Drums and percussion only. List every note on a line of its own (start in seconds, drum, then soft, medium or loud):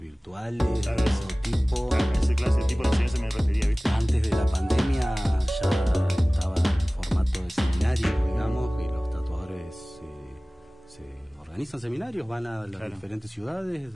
0.60 kick loud
0.60 tambourine medium
0.75 tambourine soft
0.83 open hi-hat loud
0.98 closed hi-hat medium
0.98 tambourine medium
1.06 kick loud
1.06 snare loud
1.06 tambourine medium
1.21 closed hi-hat soft
1.21 tambourine soft
1.30 finger snap medium
1.30 open hi-hat loud
1.45 finger snap medium
1.45 closed hi-hat medium
1.45 tambourine medium
1.53 kick loud
1.53 tambourine medium
1.68 tambourine soft
1.76 open hi-hat loud
1.91 closed hi-hat medium
1.91 tambourine medium
1.99 kick loud
1.99 snare loud
1.99 tambourine medium
2.14 closed hi-hat medium
2.14 tambourine soft
2.23 open hi-hat loud
2.38 finger snap medium
2.38 closed hi-hat medium
2.38 tambourine medium
2.46 kick loud
2.46 tambourine medium
2.61 tambourine soft
2.69 open hi-hat loud
2.84 closed hi-hat medium
2.84 tambourine medium
2.92 kick loud
2.92 snare loud
2.92 tambourine medium
3.07 closed hi-hat soft
3.07 tambourine soft
3.16 open hi-hat loud
3.31 finger snap medium
3.31 closed hi-hat medium
3.31 tambourine medium
3.39 kick loud
3.39 tambourine soft
3.54 tambourine soft
3.62 finger snap medium
3.62 open hi-hat loud
3.77 closed hi-hat medium
3.77 tambourine medium
3.85 kick loud
3.85 snare loud
3.85 tambourine medium
4.00 closed hi-hat soft
4.00 tambourine soft
4.09 open hi-hat medium
4.24 closed hi-hat medium
4.24 tambourine medium
4.32 kick loud
4.32 tambourine medium
4.47 tambourine soft
4.55 open hi-hat loud
4.70 closed hi-hat medium
4.70 tambourine medium
4.79 kick loud
4.79 snare loud
4.79 tambourine medium
4.94 closed hi-hat soft
4.94 tambourine soft
5.02 finger snap medium
5.02 open hi-hat medium
5.17 finger snap medium
5.17 closed hi-hat medium
5.17 tambourine medium
5.25 kick loud
5.25 tambourine medium
5.40 tambourine soft
5.48 open hi-hat loud
5.63 closed hi-hat medium
5.63 tambourine medium
5.71 kick loud
5.71 snare loud
5.71 tambourine medium
5.87 closed hi-hat soft
5.87 tambourine soft
5.95 open hi-hat medium
6.10 finger snap medium
6.10 closed hi-hat medium
6.10 tambourine medium
6.18 kick loud
6.18 tambourine medium
6.33 tambourine soft
6.41 open hi-hat loud
6.56 closed hi-hat medium
6.56 tambourine medium
6.65 kick loud
6.65 snare loud
6.65 tambourine medium
6.80 closed hi-hat soft
6.80 tambourine soft
6.88 open hi-hat medium
7.03 finger snap medium
7.03 closed hi-hat medium
7.03 tambourine medium
7.11 kick loud
7.11 tambourine medium
7.26 tambourine soft
7.35 finger snap medium
7.35 open hi-hat loud
7.50 closed hi-hat medium
7.50 tambourine medium
7.58 kick loud
7.58 snare loud
7.58 tambourine medium
7.73 closed hi-hat soft
7.73 tambourine soft
7.81 open hi-hat medium
7.96 closed hi-hat medium
7.96 tambourine medium
8.04 kick loud
8.04 clap medium
8.04 floor tom loud